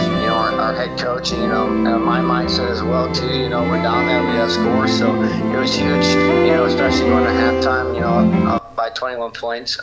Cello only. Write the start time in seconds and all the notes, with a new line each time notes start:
Already playing: F3
0.11 E3
0.51 G3
0.61 F3
0.69 E3
0.89 C3
1.01 D3
1.08 E3
1.27 G3
1.38 A3
1.47 B3
1.66 A3
1.94 G3
2.02 F3
2.32 E3
2.40 G3
2.59 G3
2.78 F3
2.98 E3
3.08 D3
3.53 C4
3.64 D4
3.71 E4
3.92 D4
4.18 C4
4.26 B3
4.56 A3
4.64 C4
4.82 C4
5.01 B3
5.19 A3
5.30 F3
5.37 A3
5.50 B3
5.57 C4
5.75 D4
6.31 F4
6.49 E4
6.78 D4
6.87 C4
7.05 B3
7.24 C4
7.97 F3
8.06 G3
8.14 A3
8.32 G3